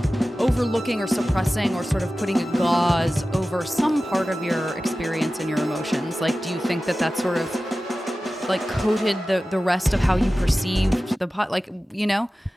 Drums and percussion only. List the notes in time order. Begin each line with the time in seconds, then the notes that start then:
0.03 kick, closed hi-hat
0.13 snare
0.20 snare, closed hi-hat
0.39 snare, closed hi-hat
0.48 kick
0.57 closed hi-hat
0.75 closed hi-hat
1.11 snare, open hi-hat
1.19 snare, open hi-hat
1.28 kick, closed hi-hat
1.37 snare
1.46 kick, closed hi-hat
1.64 snare, open hi-hat
1.73 snare
1.81 snare, closed hi-hat
1.91 kick
2.00 closed hi-hat
2.18 closed hi-hat
2.27 closed hi-hat
2.35 snare, closed hi-hat
2.54 snare, open hi-hat
2.63 snare, open hi-hat
2.71 snare, open hi-hat
2.81 snare
2.89 kick, closed hi-hat
2.99 snare
3.07 kick, closed hi-hat
3.16 kick, closed hi-hat
3.33 kick, closed hi-hat
3.42 closed hi-hat
3.61 closed hi-hat
3.78 snare, closed hi-hat
3.96 closed hi-hat
4.14 snare, closed hi-hat
4.32 closed hi-hat
4.50 snare, open hi-hat
4.68 closed hi-hat
4.85 snare, closed hi-hat
5.04 closed hi-hat
5.13 closed hi-hat
5.21 snare, closed hi-hat
5.39 closed hi-hat
5.57 snare, closed hi-hat
5.75 closed hi-hat
5.92 snare, closed hi-hat
6.11 closed hi-hat
6.28 snare, closed hi-hat
6.46 closed hi-hat
6.64 snare
6.82 open hi-hat
6.91 open hi-hat
6.99 snare, closed hi-hat
7.18 snare, closed hi-hat
7.35 snare, open hi-hat
7.53 snare, closed hi-hat
7.71 snare, closed hi-hat
7.89 snare, closed hi-hat
7.98 closed hi-hat
8.07 snare, closed hi-hat
8.24 snare, open hi-hat
8.34 open hi-hat
8.39 snare, closed hi-hat, open hi-hat
8.52 snare
8.60 snare, closed hi-hat
8.70 snare
8.79 snare, closed hi-hat
8.88 snare
8.96 snare, closed hi-hat
9.05 snare
9.85 kick, closed hi-hat, crash
9.95 snare
10.03 kick, closed hi-hat
10.21 snare, open hi-hat
10.31 snare
10.39 snare, closed hi-hat
10.48 kick
10.57 closed hi-hat
10.75 closed hi-hat
10.84 closed hi-hat
10.92 snare, closed hi-hat
11.10 snare, open hi-hat